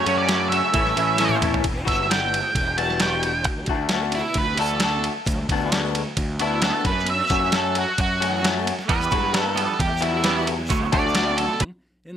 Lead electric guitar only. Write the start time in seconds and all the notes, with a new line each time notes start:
Already playing: C#5
0.18 D5
0.50 E5
1.88 E5
2.11 G5
2.78 A5
3.02 G5
4.15 E4
4.38 B4
4.59 A4
4.84 A4
6.41 E4
6.64 A4
6.86 B4
7.10 E5
7.56 A4
7.78 F#4
8.01 F#4
8.90 B4
9.39 A4
9.58 A4
9.81 G4
10.02 E4
10.94 D5
11.37 A4